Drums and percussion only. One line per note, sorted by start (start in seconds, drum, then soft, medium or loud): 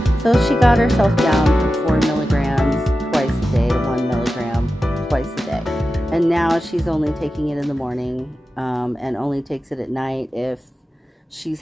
0.05 kick loud
0.05 closed hi-hat medium
0.05 low conga medium
0.20 closed hi-hat medium
0.34 kick loud
0.34 closed hi-hat medium
0.34 muted conga soft
0.34 low conga medium
0.48 closed hi-hat medium
0.62 kick loud
0.62 closed hi-hat medium
0.76 closed hi-hat medium
0.76 high conga medium
0.90 snare medium
0.90 closed hi-hat loud
0.90 muted conga soft
0.90 high conga medium
1.04 closed hi-hat medium
1.04 muted conga soft
1.18 snare loud
1.18 open hi-hat medium
1.18 high conga medium
1.18 low conga medium
1.32 snare loud
1.32 closed hi-hat medium
1.46 kick loud
1.46 closed hi-hat loud
1.60 closed hi-hat medium
1.74 closed hi-hat medium
1.88 closed hi-hat medium
1.88 high conga medium
2.02 snare loud
2.02 clap medium
2.02 closed hi-hat medium
2.16 closed hi-hat soft
2.16 high conga medium
2.30 kick medium
2.30 closed hi-hat medium
2.30 low conga medium
2.44 closed hi-hat medium
2.58 kick loud
2.58 closed hi-hat medium
2.58 high conga medium
2.72 closed hi-hat medium
2.72 muted conga soft
2.86 kick loud
2.86 closed hi-hat medium
3.00 closed hi-hat medium
3.00 high conga medium
3.14 snare loud
3.14 clap medium
3.14 closed hi-hat medium
3.14 high conga loud
3.28 closed hi-hat soft
3.42 open hi-hat medium
3.42 high conga medium
3.42 low conga medium
3.56 kick loud
3.56 closed hi-hat soft
3.70 kick loud
3.70 closed hi-hat loud
3.84 closed hi-hat soft
3.84 muted conga soft
3.98 closed hi-hat medium
4.12 closed hi-hat medium
4.12 high conga medium
4.26 snare loud
4.26 clap medium
4.26 closed hi-hat medium
4.26 muted conga soft
4.40 closed hi-hat medium
4.40 muted conga soft
4.40 high conga medium
4.54 kick medium
4.54 closed hi-hat medium
4.54 low conga medium
4.68 closed hi-hat medium
4.82 kick loud
4.82 closed hi-hat medium
4.82 muted conga soft
4.82 high conga medium
4.96 closed hi-hat medium
5.10 kick loud
5.10 closed hi-hat medium
5.24 closed hi-hat medium
5.24 high conga medium
5.38 snare loud
5.38 clap medium
5.38 closed hi-hat medium
5.38 muted conga soft
5.38 high conga medium
5.52 closed hi-hat medium
5.52 muted conga soft
5.66 open hi-hat medium
5.66 high conga medium
5.66 low conga medium
5.80 kick loud
5.80 closed hi-hat medium
5.94 kick loud
5.94 closed hi-hat medium
5.94 muted conga soft
6.08 closed hi-hat soft
6.08 muted conga soft
6.22 closed hi-hat medium
6.36 closed hi-hat medium
6.36 high conga medium
6.50 snare loud
6.50 clap medium
6.50 closed hi-hat medium
6.64 closed hi-hat soft
6.64 muted conga soft
6.64 high conga medium
6.79 kick medium
6.79 closed hi-hat medium
6.79 low conga medium
6.93 closed hi-hat medium
7.07 kick loud
7.07 closed hi-hat medium
7.07 muted conga soft
7.07 high conga medium
7.21 closed hi-hat medium
7.35 kick medium
7.35 closed hi-hat medium
7.49 closed hi-hat medium
7.49 high conga medium
7.63 snare loud
7.63 clap medium
7.63 closed hi-hat medium
7.63 muted conga soft
7.63 high conga medium
7.77 closed hi-hat medium
7.91 open hi-hat medium
7.91 high conga medium
7.91 low conga medium
8.05 kick loud
8.05 closed hi-hat medium
8.19 kick loud
8.19 closed hi-hat medium
8.33 closed hi-hat soft
8.33 muted conga soft
8.47 closed hi-hat medium
8.61 closed hi-hat medium
8.61 high conga medium
8.75 snare loud
8.75 clap medium
8.75 closed hi-hat medium
8.89 closed hi-hat soft
8.89 high conga medium
9.03 kick medium
9.03 closed hi-hat medium
9.03 low conga medium
9.17 closed hi-hat medium
9.31 kick loud
9.31 closed hi-hat medium
9.31 high conga medium
9.45 closed hi-hat medium
9.59 kick medium
9.59 closed hi-hat medium
9.73 closed hi-hat medium
9.73 high conga medium
9.87 clap medium
9.87 closed hi-hat medium
9.87 high conga medium
10.00 closed hi-hat medium
10.00 muted conga soft
10.15 clap medium
10.15 open hi-hat medium
10.15 high conga medium
10.15 low conga medium
10.29 clap loud
10.29 closed hi-hat soft